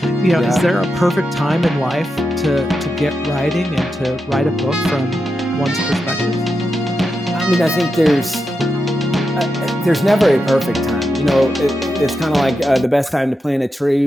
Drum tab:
HH |x-xxxxxxx-xxx-xx|xxxxxxxxxxxxx-xx|x-xxxxxxx-xxx-xx|xxxxxxxxxxxxx-xx|
SD |----o------oo---|----o-------o---|----o------oo---|----o-------o---|

HH |x-xxxxxxx-xxx-xx|xxxxxxxxxxxxxxxx|
SD |----o------oo---|----o-------o---|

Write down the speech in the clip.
you know, yeah. is there a perfect time in life to to get writing and to write a book from one's perspective? I mean, I think there's uh, there's never a perfect time. You know, it, it's kind of like uh, the best time to plant a tree